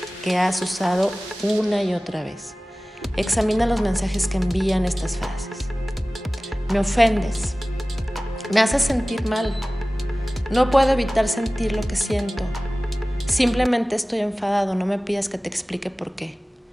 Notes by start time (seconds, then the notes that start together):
Already playing: F1 F3 F4 G#4 C5, riser
0.03 cross-stick, closed hi-hat
0.07 closed hi-hat
0.12 F1
0.30 cross-stick, closed hi-hat, tambourine
0.48 cross-stick
0.62 cross-stick, tambourine
0.66 F1, closed hi-hat
0.85 clap
0.95 cross-stick
1.03 G1, closed hi-hat
1.13 cross-stick
1.31 cross-stick
1.40 closed hi-hat
1.50 tambourine
3.04 F1 F3, kick, closed hi-hat, impact
3.14 cross-stick
3.23 tambourine
3.29 F4, kick, cross-stick
3.41 closed hi-hat
3.51 tambourine
3.59 F1, cross-stick
3.66 C5
3.78 cross-stick, clap, closed hi-hat
3.96 G1, cross-stick
4.14 closed hi-hat
4.24 cross-stick
4.42 cross-stick, closed hi-hat
4.51 kick, closed hi-hat
4.60 cross-stick
4.69 tambourine
4.87 cross-stick, closed hi-hat
4.97 tambourine
5.05 F1, cross-stick
5.24 cross-stick, clap, closed hi-hat
5.52 cross-stick
5.60 F1, closed hi-hat
5.70 cross-stick
5.88 cross-stick, closed hi-hat
5.97 F1, kick, closed hi-hat
6.15 cross-stick, tambourine
6.25 kick
6.34 cross-stick, closed hi-hat
6.43 tambourine
6.52 F1, cross-stick
6.70 clap, closed hi-hat
6.80 cross-stick
6.88 G1
6.98 cross-stick
7.07 closed hi-hat
7.17 cross-stick
7.35 closed hi-hat, tambourine
7.43 kick, cross-stick, closed hi-hat
7.62 cross-stick, tambourine
7.80 cross-stick, closed hi-hat
7.90 tambourine
7.98 F1, kick, closed hi-hat
8.08 cross-stick
8.16 clap, closed hi-hat
8.26 cross-stick
8.45 cross-stick, closed hi-hat
8.53 closed hi-hat
8.71 D#1, cross-stick
8.81 closed hi-hat
8.90 F1, kick, closed hi-hat
8.99 cross-stick
9.08 tambourine
9.18 kick, cross-stick
9.26 closed hi-hat
9.36 tambourine
9.45 F1, cross-stick
9.52 F5
9.63 cross-stick, clap, closed hi-hat
9.81 G1, cross-stick
10.00 closed hi-hat
10.09 cross-stick
10.28 cross-stick, closed hi-hat, tambourine
10.36 kick, closed hi-hat
10.46 cross-stick
10.54 tambourine
10.73 cross-stick, closed hi-hat
10.83 tambourine
10.91 F1, cross-stick
11.09 cross-stick, clap, closed hi-hat
11.37 cross-stick
11.40 cross-stick
11.43 F1, cross-stick, closed hi-hat
11.56 cross-stick
11.74 cross-stick, closed hi-hat
11.82 F1, kick, closed hi-hat
12.01 cross-stick, tambourine
12.11 kick
12.19 cross-stick, closed hi-hat
12.29 tambourine
12.37 F1, cross-stick
12.55 clap, closed hi-hat
12.65 cross-stick
12.74 G1
12.84 cross-stick
12.92 closed hi-hat
13.02 cross-stick
13.20 closed hi-hat, tambourine
13.29 kick, cross-stick, closed hi-hat
13.32 cross-stick
13.35 cross-stick
13.39 cross-stick
13.41 cross-stick
13.44 cross-stick
13.47 cross-stick, tambourine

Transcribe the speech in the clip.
que has usado una y otra vez. Examina los mensajes que envían estas frases. Me ofendes. Me haces sentir mal. No puedo evitar sentir lo que siento. Simplemente estoy enfadado, no me pidas que te explique por qué.